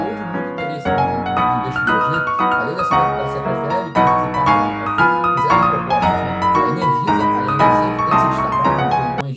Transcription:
Already playing: G#1 G#2 C#5 F5 G#5
0.34 F3 B3 C#4
0.58 F5
0.85 F#1 F#2 F#3 A#3 C#4 A#4 C#5 F#5
0.98 G#5
1.26 F#5
1.37 B1 B2 F#5 B5 D#6
1.76 F6
1.87 F#3 B3 D#4 B5 D#6 F#6
2.01 D#6
2.14 F6
2.27 C#6
2.39 F#3 B3 D#4 F#5 B5 D#6
2.52 F6
2.79 D#6
2.91 C#2 C#3 F#5 A#5 C#6
3.44 F#3 A#3 E4
3.70 A#5
3.95 B1 B2 F#3 B3 D#4 D#5 F#5 B5
4.07 C#6
4.34 B5
4.46 G#1 G#2 F5 G#5 C#6
4.86 D#6
4.98 F3 B3 F4 G#5 B5 F6
5.24 D#6
5.37 B5
5.50 A#1 A#2 F3 A#3 F4 F5 A#5 C#6
5.63 D#6
5.90 G#5
6.02 F#1 F#2 D#5 F#5 A#5
6.42 B5
6.55 D#3 A#3 F#4 C#6
6.82 B5
7.07 G#1 G#2 D#3 G#3 D#4 A#5
7.20 B5
7.48 D#6
7.59 B1 B2 D#3 G#3 D#4 D#5 G#5 B5
7.99 C#6
8.11 C2 C3 F#3 A3 D#4 A5 C6 D#6
8.38 C#6
8.52 C6
8.64 C#2 C#3 F3 B3 C#4 A#5
8.78 F#5
8.91 G#5

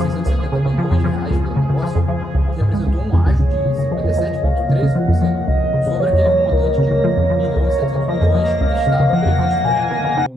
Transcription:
Already playing: G#4 G#5
0.26 C#2
0.52 C#3
0.65 C#3
0.78 F3
0.91 F2
1.04 F3
1.30 C#2
1.56 C#3
1.69 C#3
1.82 F3
1.95 F2
2.08 F3
2.34 C#2
2.61 G#2
2.73 G#3
2.87 C#2
3.13 F2
3.26 C#2
3.39 C#2 A#3 C#5 A#6
3.65 C#3
3.78 C#3
3.91 F3 D#5
4.04 F2
4.17 F3
4.43 C#2 F5
4.69 C#3
4.82 C#3
4.95 F3 F#5
5.08 F2
5.22 F3
5.47 C#2 D#5
5.74 C#3
5.87 C#3
6.00 F3 C#5
6.13 F2
6.26 F3
6.52 C#2 A#4
6.78 C#3
6.91 C#3
7.04 F3
7.17 F2
7.30 F3
7.56 C#2 C#5
7.82 C#3
7.95 C#3
8.08 F3 D#5
8.21 F2
8.34 F3
8.60 C#2 F5
8.86 C#3
8.99 C#3
9.13 F3 F#5
9.25 F2
9.39 F3
9.65 B2 G#5
9.91 B3
10.04 B3
10.17 D#4 F#5

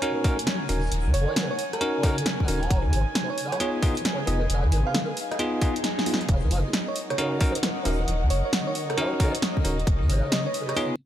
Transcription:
Already playing: D#4 A#4 G#5
0.02 C#4 D#4 F#4 A#4 C#5, closed hi-hat
0.24 C#4 D#4 F#4 A#4, kick, open hi-hat
0.35 C#5
0.39 closed hi-hat
0.47 snare, closed hi-hat
0.69 D#1 C#4 D#4 F#4 A#4 F#5, open hi-hat
0.91 D#1, closed hi-hat
1.06 D#2
1.14 F#1 C#5, open hi-hat
1.29 C#5
1.36 snare, closed hi-hat
1.51 C#5
1.59 open hi-hat
1.73 A#4, cross-stick, closed hi-hat
1.81 C#4 D#4 F#4 A#4, closed hi-hat
2.03 C#4 D#4 F#4 A#4, kick, open hi-hat
2.18 closed hi-hat
2.26 snare, closed hi-hat
2.40 kick
2.48 D#1 C#4 D#4 F#4 A#4, open hi-hat
2.63 closed hi-hat
2.70 F1, kick, closed hi-hat
2.85 F2
2.93 G#1, open hi-hat
3.02 B4
3.15 snare, closed hi-hat
3.26 G#4 C#5
3.38 open hi-hat
3.52 C#5, cross-stick, closed hi-hat
3.60 B3 D#4 F4 G#4, closed hi-hat
3.82 B3 D#4 F4 G#4, kick, open hi-hat
3.97 closed hi-hat
4.05 snare, closed hi-hat
4.27 F1 B3 D#4 F4 G#4 D#5, open hi-hat
4.33 F5
4.50 F1, closed hi-hat
4.64 F2
4.72 G#1, open hi-hat
4.87 F5, cross-stick
4.94 snare, closed hi-hat
5.17 open hi-hat
5.31 D#5, cross-stick, closed hi-hat
5.39 B3 D#4 F4 G#4 D#5, closed hi-hat, swell
5.62 B3 D#4 F4 G#4, kick, open hi-hat
5.76 closed hi-hat
5.84 snare, closed hi-hat
5.99 snare
6.06 B3 D#4 F4 G#4, open hi-hat
6.14 snare
6.21 closed hi-hat
6.29 D#1 D#5, kick, closed hi-hat
6.44 D#2
6.51 F#1, open hi-hat
6.73 snare, closed hi-hat
6.78 A#4
6.88 C#5
6.93 C#5 F#5, open hi-hat
7.10 C#5, cross-stick, closed hi-hat
7.18 C#4 D#4 F#4 A#4 C#5, closed hi-hat
7.41 C#4 D#4 F#4 A#4, kick, open hi-hat
7.55 closed hi-hat
7.63 snare, closed hi-hat
7.85 D#1 C#4 D#4 F#4 A#4, open hi-hat
8.08 D#1, closed hi-hat
8.23 D#2
8.30 F#1 C#5, open hi-hat
8.45 C#5
8.53 snare, closed hi-hat
8.67 C#5
8.75 open hi-hat
8.90 A#4, cross-stick, closed hi-hat
8.97 C#4 D#4 F#4 A#4, closed hi-hat
9.20 C#4 D#4 F#4 A#4, kick, open hi-hat
9.35 closed hi-hat
9.42 snare, closed hi-hat
9.57 kick
9.65 D#1 C#4 D#4 F#4 A#4, open hi-hat
9.80 closed hi-hat
9.87 F1, kick, closed hi-hat
10.02 F2
10.09 G#1, open hi-hat
10.17 G#4
10.32 snare, closed hi-hat
10.46 B4 C#5
10.54 open hi-hat
10.69 C#5, cross-stick, closed hi-hat
10.76 B3 D#4 F4 G#4 C#5, closed hi-hat

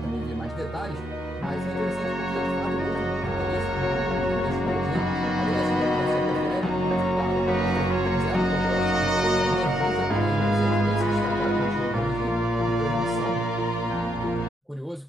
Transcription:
Already playing: D#2 A#2 D#3 A#3 F#4 A#4 D#5
0.12 F#4
0.44 D#2 D#3 F#3 D#4 A#4 D#5
0.77 A#4
0.93 A#3 D#4 F#4 B4 D#5
1.11 D#5
1.42 F#1 F#2 C#3 A#3 C#4 F#4 C#5 A#5
1.75 A#3 F#4 C#5
2.04 A#3 F#4 C#5
2.36 A#3 F#4 C#5
2.65 A#3 F#4 C#5
2.78 F#4 D#5
2.94 A#3 F#4 C#5
3.23 C#2 C#3 A#3 C#4 F#4 A#4 C#5 A#5
3.53 A#3 F#4 C#5
3.81 A#3 F#4 C#5
4.09 A#3 F#4 C#5
4.38 A#3 F#4 C#5
4.51 A#3 D#4 F#4
4.67 A#3 F#4 C#5
4.95 F#2 D#3 B3 C#4 D#4 F#4 D#5 B5
5.23 B3 F#4 D#5
5.40 B3
5.53 B3 F#4 D#5
5.81 B3 D#4 F#4 D#5
6.08 B3 F#4 D#5
6.24 F4
6.35 B3 F#4 D#5
6.63 F#1 F#2 F#3 A#3 D#4 F#4 C#5 A#5
6.90 A#3 F#4 C#5
7.05 C#4
7.18 A#3 F#4 C#5
7.47 A#3 D#4 F#4 B4 C#5
7.76 A#3 F#4 C#5
7.90 F4 C#5
8.06 A#3 F#4 C#5
8.34 F#2 F#3 A#3 D#4 F#4 A#4 D#5 A#5
8.64 A#3 F#4 A#4
8.94 A#3 F#4 A#4
9.23 A#3 F#4 A#4
9.51 A#3 F#4 A#4
9.67 D#4 A#4 F#5
9.80 A#3 F#4 A#4
10.10 G#1 G#2 G#3 F4 G#4 B4 F5 G#5 B5
10.14 B3
10.39 G#3 F4 B4
10.57 G#4
10.70 G#3 F4 B4
11.00 G#3 F4 F#4 B4 D#5
11.10 F5
11.19 D#5
11.27 G#3 F5
11.32 F4 B4 D#5
11.43 F5
11.51 D#5
11.60 G#3 F4 B4 F5
11.68 D#5
11.92 A#1 A#2 A#3 F4 A#4 D5 F5 A#5
12.26 F3 F4 A#4
12.59 F3 F4 A#4
12.91 F3 F4 A#4
13.25 F3 F4 A#4
13.58 F3 F4 A#4
13.90 F2
14.24 F3 F4 A#4
14.40 F#4

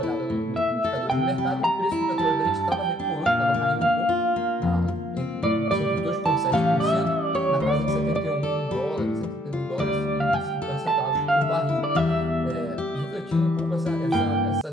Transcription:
Already playing: A4
0.03 E4
0.30 A2
0.56 E5, muted steel-string acoustic guitar stroke
0.84 A4
1.10 C3 G5
1.38 G3
1.64 A#5, muted steel-string acoustic guitar stroke
1.92 E4
2.18 G3 A5
2.45 G2
2.72 G5, muted steel-string acoustic guitar stroke
2.99 D4
3.26 A#2 F5
3.54 A#3
3.81 F5, muted steel-string acoustic guitar stroke
4.09 F4
4.36 A#3
4.62 F2
4.88 muted steel-string acoustic guitar stroke
5.17 C4
5.43 A2 D5
5.71 G3 D5
5.97 muted steel-string acoustic guitar stroke
6.25 E4 A5
6.52 A2 E3 G3 C#4 G4 F5
6.80 G3 E5
7.06 muted steel-string acoustic guitar stroke
7.24 D5
7.35 G4 C#5
7.60 D2 D5
7.88 G3
8.15 D5, muted steel-string acoustic guitar stroke
8.43 A4
8.71 G3
8.98 A2
9.23 muted steel-string acoustic guitar stroke
9.53 F4
9.78 D2 G3 D5
10.20 F5
10.33 G5, muted steel-string acoustic guitar stroke
10.62 A4
10.87 A5
11.15 D3
11.28 F5
11.41 E5, muted steel-string acoustic guitar stroke
11.69 E4
11.84 D5
11.95 E2 G3 E5
12.50 muted steel-string acoustic guitar stroke
12.78 G4
13.31 E3
13.59 muted steel-string acoustic guitar stroke
13.86 E4
14.12 G2 A#3 G5

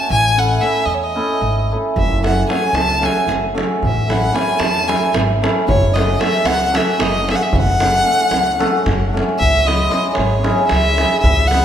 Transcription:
Already playing: A5
0.10 A1 G#5
0.36 A3 C#4 E4 A4 F#5
0.61 A3 C#4 E4 A4 E5
0.86 E2 D#5
0.94 C#5
1.03 D#5
1.15 A3 C#4 E4 A4
1.41 G#1
1.72 A3 C#4 E4 A4
1.96 F#1 E5, davul low
2.22 A3 C#4 F#4 A4 F#5, davul high
2.48 A3 C#4 F#4 A4 G#5, davul high
2.63 davul high
2.73 C#2 A5, davul high
2.89 davul high
3.01 A3 C#4 F#4 A4 G#5, davul high
3.27 F#1, davul high
3.54 A3 C#4 F#4 A4, davul high
3.82 A1 E5, davul low
4.08 A3 C#4 E4 A4 F#5, davul high
4.33 A3 C#4 E4 A4 G#5, davul high
4.48 davul high
4.59 E2 A5, davul high
4.75 davul high
4.88 A3 C#4 E4 A4 G#5, davul high
5.14 G#1, davul high
5.42 A3 C#4 E4 A4, davul high
5.68 F#1 C#5, davul low
5.94 A3 C#4 F#4 A4 D#5, davul high
6.19 A3 C#4 F#4 A4 E5, davul high
6.33 davul high
6.45 C#2 F#5, davul high
6.61 davul high
6.72 A3 C#4 F#4 A4 E5, davul high
6.99 F#1 D#5, davul high
7.27 A3 C#4 F#4 A4 E5, davul high
7.35 F#5
7.42 E5
7.53 F#1 F#5, davul low
7.67 davul high
7.80 A3 C#4 F#4 A4, davul high
7.94 davul high
8.05 A3 C#4 F#4 A4
8.18 davul high
8.31 C#2, davul high
8.47 davul high
8.59 A3 C#4 F#4 A4, davul high
8.86 F#1, davul high, davul low
9.02 davul high
9.13 A3 C#4 F#4 A4
9.17 davul high
9.29 davul high
9.39 C#2 E5, davul low
9.55 davul high
9.66 G#3 C#4 E4 G#4 D#5, davul high
9.79 davul high
9.90 G#3 C#4 E4 G#4, davul high
10.04 davul high
10.10 C#5 D#5
10.15 G#1, davul high
10.31 davul high
10.43 G#3 C#4 E4 G#4, davul high
10.58 davul high
10.67 C#2 E5, davul high
10.98 G#3 C#4 E4 G#4, davul high
11.11 davul high
11.21 C#2 E5, davul low
11.37 davul high
11.48 F#5, davul high
11.52 G#3 C#4 E4 G#4

